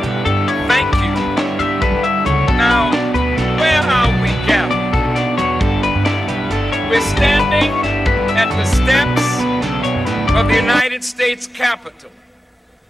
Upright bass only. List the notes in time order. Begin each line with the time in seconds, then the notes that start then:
0.03 B2
0.25 G2
0.59 D2
0.81 G2
0.93 G2
1.26 G2
1.59 G2
1.82 G3
1.92 G3
2.25 C#2
2.48 B1
2.81 B2
3.14 D2
3.37 B1
3.70 F#2
3.92 B1
4.04 B1
4.37 B1
4.70 B1
4.94 B2
5.05 B2
5.39 E2
5.61 G1
5.95 G2
6.27 B1
6.50 G1
6.83 D2
7.05 G1
7.17 G1
7.50 G1
7.83 G1
8.06 G2
8.17 G2
8.51 F#2
8.72 B1
9.05 B2
9.39 D2
9.61 B1
9.95 F#2
10.17 D2
10.29 G1
10.61 G1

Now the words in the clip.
Thank you. Now, where are we gathered? We're standing at the steps of the United States Capitol.